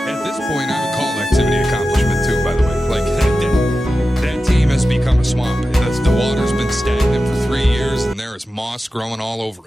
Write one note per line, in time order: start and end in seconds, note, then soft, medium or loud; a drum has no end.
0.00 0.22 A3 soft
0.00 1.29 A3 medium
0.00 0.21 C#4 medium
0.00 1.29 C#4 medium
0.00 0.21 E4 medium
0.00 1.29 E4 medium
0.00 0.19 A4 medium
0.07 0.38 E5 loud
0.21 0.35 A3 soft
0.21 0.37 C#4 soft
0.21 0.38 E4 medium
0.21 0.37 A4 medium
0.37 0.53 A3 medium
0.37 0.53 C#4 medium
0.37 0.52 E4 medium
0.37 0.51 A4 medium
0.37 0.73 G#5 loud
0.52 0.68 A3 soft
0.52 0.68 C#4 soft
0.52 0.68 E4 medium
0.52 0.69 A4 medium
0.68 1.00 A2 medium
0.68 1.00 E3 medium
0.68 0.98 A3 medium
0.68 0.99 C#4 medium
0.68 1.00 E4 medium
0.68 1.01 A4 medium
0.68 1.36 A5 loud
1.00 1.16 A3 medium
1.00 1.16 C#4 medium
1.00 1.16 E4 medium
1.00 1.15 A4 medium
1.16 1.32 A3 soft
1.16 1.32 C#4 soft
1.16 1.32 E4 soft
1.16 1.32 A4 soft
1.30 1.76 E1 loud
1.30 3.51 E3 medium
1.30 1.48 E3 medium
1.30 1.48 F#3 medium
1.30 3.48 B3 medium
1.30 1.48 B3 medium
1.30 3.50 E4 medium
1.30 1.47 E4 medium
1.30 6.01 F#4 medium
1.30 3.49 F#4 medium
1.30 3.51 G#4 medium
1.30 3.50 G#4 medium
1.30 1.46 G#4 medium
1.30 3.51 B4 medium
1.30 3.50 E5 medium
1.30 kick loud
1.35 1.97 G#5 loud
1.47 1.80 B3 soft
1.47 1.79 E4 medium
1.47 1.77 G#4 medium
1.64 clap medium
1.64 tambourine medium
1.79 1.94 F#1 medium
1.79 1.94 B3 soft
1.79 1.95 E4 medium
1.79 1.95 G#4 medium
1.94 3.18 E1 loud
1.94 2.26 E3 medium
1.94 2.25 F#3 medium
1.94 2.26 B3 medium
1.94 2.27 E4 medium
1.94 2.27 G#4 medium
1.94 2.56 G#5 loud
1.94 kick medium
1.94 clap loud
2.26 2.42 F#3 medium
2.26 2.43 B3 medium
2.26 2.42 E4 medium
2.26 2.41 G#4 medium
2.26 tambourine medium
2.42 2.75 B3 soft
2.42 2.74 E4 soft
2.42 2.73 G#4 medium
2.59 3.26 E5 loud
2.59 kick loud
2.74 2.90 B3 soft
2.74 2.91 E4 medium
2.74 2.90 G#4 medium
2.90 3.06 F#3 medium
2.90 3.06 B3 medium
2.90 3.06 E4 medium
2.90 3.04 G#4 medium
2.90 tambourine medium
3.05 3.21 B3 soft
3.05 3.22 E4 medium
3.05 3.21 G#4 medium
3.21 3.51 G#1 medium
3.21 3.53 E3 medium
3.21 3.51 F#3 medium
3.21 3.53 B3 medium
3.21 3.54 E4 medium
3.21 3.54 G#4 medium
3.21 3.89 C#5 loud
3.21 kick loud
3.21 clap loud
3.51 3.82 B1 medium
3.51 3.69 F#3 medium
3.51 6.01 B3 medium
3.51 6.03 B3 medium
3.51 3.69 B3 medium
3.51 6.01 D#4 medium
3.51 6.03 D#4 medium
3.51 6.02 F#4 medium
3.51 kick medium
3.51 tambourine medium
3.55 3.69 D#4 medium
3.55 3.68 B4 medium
3.55 6.03 D#5 medium
3.69 3.84 F#3 soft
3.69 3.85 B3 soft
3.69 3.85 D#4 soft
3.69 3.85 B4 soft
3.84 4.28 B1 loud
3.84 4.00 B2 medium
3.84 4.01 D#3 medium
3.84 4.01 F#3 medium
3.84 4.00 B3 medium
3.84 4.00 D#4 medium
3.84 3.98 B4 medium
3.84 5.12 B4 medium
4.00 4.33 F#3 soft
4.00 4.32 B3 medium
4.00 4.31 D#4 medium
4.00 4.30 B4 medium
4.16 clap medium
4.16 tambourine medium
4.31 4.46 A1 medium
4.31 4.47 F#3 soft
4.31 4.47 B3 medium
4.31 4.48 D#4 medium
4.31 4.48 B4 medium
4.47 6.02 B1 loud
4.47 4.79 B2 medium
4.47 4.80 D#3 medium
4.47 4.77 F#3 medium
4.47 4.78 B3 medium
4.47 4.79 D#4 medium
4.47 4.80 B4 medium
4.47 kick loud
4.47 clap loud
4.78 4.95 F#3 medium
4.78 4.95 B3 medium
4.78 4.94 D#4 medium
4.78 4.93 B4 medium
4.78 tambourine medium
4.94 5.27 F#3 medium
4.94 5.26 B3 medium
4.94 5.25 D#4 medium
4.94 5.24 B4 medium
5.12 kick loud
5.25 5.40 F#3 soft
5.25 5.41 B3 soft
5.25 5.42 D#4 medium
5.25 5.42 B4 medium
5.41 5.58 F#3 medium
5.41 5.57 B3 medium
5.41 5.57 D#4 medium
5.41 5.55 B4 medium
5.41 tambourine medium
5.45 5.59 C#5 medium
5.57 5.73 F#3 soft
5.57 5.73 B3 soft
5.57 5.73 D#4 medium
5.57 5.73 B4 medium
5.73 6.05 B2 medium
5.73 6.06 D#3 medium
5.73 6.03 F#3 medium
5.73 6.04 B3 medium
5.73 6.06 D#4 medium
5.73 6.06 B4 medium
5.73 6.41 B4 loud
5.73 kick loud
5.73 clap loud
6.03 6.81 B1 medium
6.03 6.21 F#3 medium
6.03 8.13 G#3 medium
6.03 6.21 B3 medium
6.03 8.13 E4 medium
6.03 6.20 E4 medium
6.03 8.13 F#4 medium
6.03 6.19 G#4 medium
6.03 8.13 B4 medium
6.03 kick loud
6.03 tambourine medium
6.08 8.13 G#3 medium
6.08 8.13 E4 medium
6.20 6.36 F#3 soft
6.20 6.36 B3 soft
6.20 6.36 E4 soft
6.20 6.37 G#4 medium
6.36 6.52 B2 medium
6.36 6.53 E3 medium
6.36 6.53 F#3 medium
6.36 6.53 B3 medium
6.36 6.52 E4 loud
6.36 6.51 G#4 medium
6.40 6.95 C#5 medium
6.52 6.86 F#3 soft
6.52 6.85 B3 medium
6.52 6.84 E4 soft
6.52 6.83 G#4 medium
6.69 clap medium
6.69 tambourine medium
6.84 6.99 C#2 medium
6.84 7.00 F#3 soft
6.84 7.00 B3 soft
6.84 7.00 E4 medium
6.84 7.00 G#4 medium
6.95 7.04 C#5 medium
7.00 8.13 B1 medium
7.00 7.32 B2 medium
7.00 7.32 E3 medium
7.00 7.30 F#3 medium
7.00 7.31 B3 medium
7.00 7.32 E4 medium
7.00 7.33 G#4 medium
7.00 7.65 B4 medium
7.00 kick medium
7.00 clap loud
7.31 7.47 F#3 medium
7.31 7.48 B3 medium
7.31 7.47 E4 medium
7.31 7.46 G#4 medium
7.31 tambourine medium
7.47 7.80 F#3 soft
7.47 7.79 B3 soft
7.47 7.78 E4 medium
7.47 7.77 G#4 medium
7.64 8.13 B4 loud
7.64 kick loud
7.78 7.93 F#3 soft
7.78 7.95 B3 soft
7.78 7.95 E4 medium
7.78 7.95 G#4 medium
7.94 8.11 F#3 medium
7.94 8.11 B3 medium
7.94 8.11 E4 medium
7.94 8.10 G#4 medium
7.94 tambourine medium